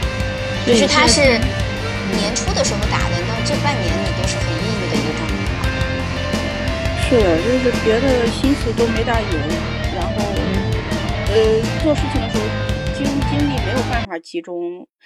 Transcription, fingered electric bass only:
\new Staff \with { instrumentName = "Fingered electric bass" } { \clef bass \time 4/4 \key g \dorian \tempo 4 = 171 g,,8 g,,8 g,,8 g,,8 g,,8 g,,8 f,8 g,,8 | g,,8 g,,8 g,,8 g,,8 g,,8 g,,8 f,8 c,8 | bes,,8 bes,,8 bes,,8 bes,,8 bes,,8 bes,,8 g,8 bes,,8 | bes,,8 bes,,8 bes,,8 bes,,8 bes,,8 bes,,8 g,8 f,,8 |
f,,8 f,,8 f,,8 f,,8 f,,8 f,,8 d,8 f,,8 | f,,8 f,,8 f,,8 f,,8 f,,8 f,,8 d,8 f,,8 | d,,8 d,,8 f,,8 d,,8 d,,8 d,,8 ees,,4 | d,,8 d,,8 d,,8 f,,8 d,,8 ees,,4 d,,8 |
g,,8 g,,8 bes,,8 g,,8 g,,8 g,,8 gis,,4 | g,,8 g,,8 g,,8 bes,,8 g,,8 gis,,4 g,,8 | }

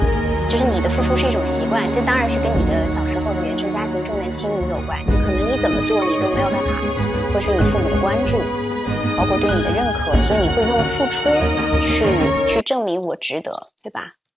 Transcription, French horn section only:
\new Staff \with { instrumentName = "French horn section" } { \time 4/4 \key gis \minor \tempo 4 = 95 ais'4 fis'4 cis'2 | dis'2. r4 | dis'2 cis'4 b8. dis'16 | cis'4 b4 dis'4 gis'4 |
fis'2 dis'4 cis'8. e'16 | }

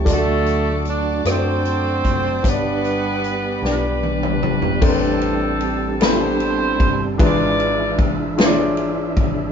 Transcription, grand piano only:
<<
  \new Staff \with { instrumentName = "Grand piano" } { \time 6/8 \key a \minor \tempo 4. = 50 <d' f' fis' a' d''>4 r8 <d' fis' a' d''>4 r8 | <d' g' b' des'' d''>4 r8 <d' g' b' d''>4 r8 | <c' d' g' a' bes' b'>4 r8 <b c' d' g' a' b''>4 r8 | <e d' f' gis' b'>4 r8 <d' e' f' gis' des'' d''>4 r8 | }
  \new Staff \with { instrumentName = "Grand piano" } { \clef bass \time 6/8 \key a \minor d4. r4. | g,4. r4. | a,4. r4. | gis,4. r4. | }
>>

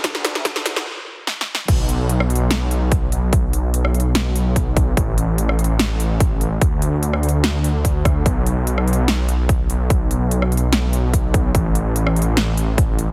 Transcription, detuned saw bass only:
\new Staff \with { instrumentName = "Detuned saw bass" } { \clef bass \time 4/4 \key b \minor \tempo 4 = 146 d,2 r2 | b,,2.~ b,,8 b,,8~ | b,,1 | a,,1 |
d,1 | b,,2.~ b,,8 b,,8~ | b,,1 | a,,1 | }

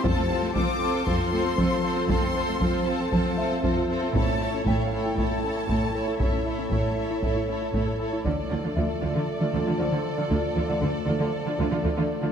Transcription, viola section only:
\new Staff \with { instrumentName = "Viola section" } { \time 4/4 \key d \minor \tempo 4 = 117 <c' f'>8 <c' f'>8 <c' f'>8 <c' f'>8 <c' f'>8 <c' f'>8 <c' f'>8 <c' f'>8 | <c' f'>8 <c' f'>8 <c' f'>8 <c' f'>8 <c' f'>8 <c' f'>8 <c' f'>8 <c' f'>8 | <a e'>8 <a e'>8 <a e'>8 <a e'>8 <a e'>8 <a e'>8 <a e'>8 <a e'>8 | <a e'>8 <a e'>8 <a e'>8 <a e'>8 <a e'>8 <a e'>8 <a e'>8 <a e'>8 |
<a f'>16 r16 <a f'>16 <a f'>16 <a f'>16 r16 <a f'>16 <a f'>16 r16 <a f'>16 <a f'>16 <a f'>16 <a f'>16 <a f'>16 r16 <a f'>16 | <a f'>16 r16 <a f'>16 <a f'>16 <a f'>16 r16 <a f'>16 <a f'>16 r16 <a f'>16 <a f'>16 <a f'>16 <a f'>16 <a f'>16 r16 <a f'>16 | }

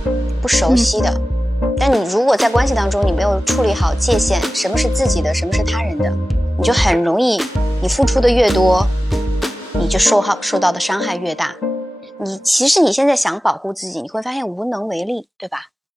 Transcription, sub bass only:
\new Staff \with { instrumentName = "Sub bass" } { \clef bass \time 4/4 \key bes \mixolydian \tempo 4 = 96 bes,,8. bes,,8. c,8 bes,,8. bes,,16 r4 | c,8. c,8. d,8 c,8. bes,,16 r8 bes,,8 | ees,8. ees,8. f,8 ees,8. ees,16 r4 | aes,,8. aes,,8. bes,,8 aes,,8. g,,16 r8 f,,8 |
r1 | }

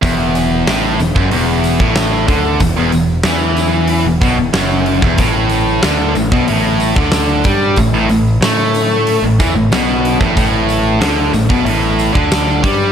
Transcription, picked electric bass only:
\new Staff \with { instrumentName = "Picked electric bass" } { \clef bass \time 4/4 \key a \lydian \tempo 4 = 93 e,,4 a,,8 e,,16 fis,,16 e,,8. a,,8. d,8 | e,,16 e,,16 e,,8 e,4~ e,16 e,,16 b,,16 e,,16 fis,,8. e,,16 | a,,4 d,8 a,,16 b,,16 a,,8. d,8. g,8 | a,,16 a,,16 a,,8 a,4~ a,16 a,,16 e,16 a,,16 b,,8. a,,16 |
a,,4 d,8 a,,16 b,,16 a,,8. d,8. g,8 | }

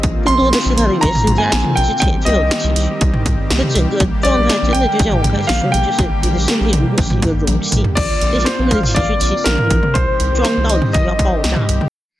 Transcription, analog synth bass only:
\new Staff \with { instrumentName = "Analog synth bass" } { \clef bass \time 4/4 \key c \minor \tempo 4 = 121 bes,,16 r16 bes,,16 bes,,16 r16 bes,,16 bes,,16 r16 bes,,16 r16 bes,,16 r16 bes,,16 r16 bes,,16 r16 | c,16 r16 c,16 c,16 r16 c,16 c,16 r16 c,16 r16 c,16 r16 c,16 r16 c,16 r16 | bes,,16 r16 bes,,16 bes,,16 r16 bes,,16 bes,,16 r16 bes,,16 r16 bes,,16 r16 bes,,16 r16 bes,,16 r16 | bes,,16 r16 bes,,16 bes,,16 r16 bes,,16 bes,,16 r16 bes,,16 r16 bes,,16 r16 bes,,16 r16 bes,,16 r16 |
bes,,16 r16 bes,,16 bes,,16 r16 bes,,16 bes,,16 r16 bes,,16 r16 bes,,16 r16 bes,,16 r16 bes,,16 r16 | c,16 r16 c,16 c,16 r16 c,16 c,16 r16 c,16 r16 c,16 r16 c,16 r16 c,16 r16 | }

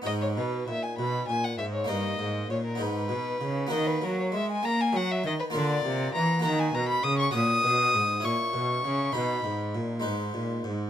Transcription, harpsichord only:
<<
  \new Staff \with { instrumentName = "Harpsichord" } { \time 6/8 \key gis \minor \tempo 4. = 66 <b dis' gis'>2. | <ais dis' ais'>4. <b dis' gis'>4. | <ais fis' ais'>2. | <ais eis' ais'>4. <ais fis' ais'>4. |
<fis' cis''>4. <e' cis''>4. | <dis' dis''>4. <gis dis' b'>4. | }
  \new Staff \with { instrumentName = "Harpsichord" } { \clef bass \time 6/8 \key gis \minor gis,8 b,8 ais,8 b,8 ais,8 gis,8 | g,8 gis,8 ais,8 gis,8 b,8 cis8 | dis8 fis8 gis8 ais8 fis8 dis8 | d8 bis,8 e8 dis8 b,8 cis8 |
ais,8 b,8 gis,8 ais,8 b,8 cis8 | b,8 gis,8 ais,8 gis,8 ais,8 gis,8 | }
>>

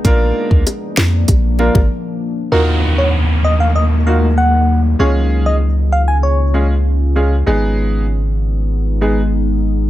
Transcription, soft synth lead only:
\new Staff \with { instrumentName = "Soft synth lead" } { \time 4/4 \key ees \minor \tempo 4 = 97 r1 | bes'16 r8 des''16 r8 ees''16 f''16 ees''16 r16 f''16 r16 ges''8. r16 | des''16 r8 ees''16 r8 f''16 aes''16 des''8. r4 r16 | r1 | }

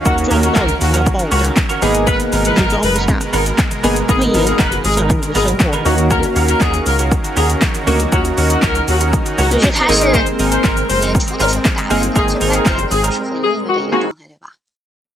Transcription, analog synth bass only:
\new Staff \with { instrumentName = "Analog synth bass" } { \clef bass \time 4/4 \key aes \dorian \tempo 4 = 119 ees,8 ees,8 des,8 ees,8. r16 des,8 r8 aes,,8~ | aes,,8 aes,,8 aes,,8 ges,,8. r16 aes,,8 r8 g,,8 | aes,,8 aes,,8 ges,,8 aes,,8. r16 aes,,8 r8 ees,8~ | ees,8 ees,8 ees,8 des,8. r16 ees,8 r8 d,8 |
ees,8 ees,8 des,8 ees,8. r16 des,8 r8 aes,,8~ | aes,,8 aes,,8 aes,,8 ges,,8. r16 aes,,8 r8 g,,8 | aes,,8 aes,,8 ges,,8 aes,,8 r2 | }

